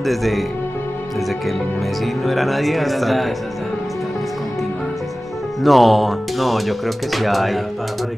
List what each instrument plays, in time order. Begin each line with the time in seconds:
Already playing: string section C#3 F#3 A3 F#4, upright piano B4
0.22 upright piano A4
0.32 upright piano G#4
0.54 upright piano F#4
0.75 upright piano G#4
1.17 upright piano F#4
1.39 upright piano A4
1.60 upright piano B4
1.92 upright piano A4
2.03 upright piano G#4
2.24 upright piano F#4
2.45 upright piano G#4
2.66 upright piano A4
2.88 string section D3 F#4, upright piano D5
3.09 upright piano A4
3.30 upright piano B4
3.62 upright piano A4
3.73 upright piano G#4
3.94 upright piano F#4
4.15 upright piano G#4
4.58 upright piano F#4
4.79 upright piano A4
5.00 upright piano B4
5.32 upright piano A4
5.43 upright piano G#4
5.64 upright piano F#4
5.86 upright piano G#4
6.07 upright piano A4
6.28 upright piano F#4, closed hi-hat, crash
6.49 upright piano A4
6.60 closed hi-hat
6.71 upright piano B4
6.92 closed hi-hat
7.02 upright piano A4, closed hi-hat
7.13 upright piano G#4, snare, clap, closed hi-hat
7.34 upright piano F#4, closed hi-hat
7.56 upright piano G#4
7.88 closed hi-hat
7.98 upright piano F#4, closed hi-hat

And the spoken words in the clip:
desde, desde que el Messi no era No, es nadie que esas hasta ya, que- esas ya no están descontinuadas esas. No, no, yo creo que sí Ah, hay.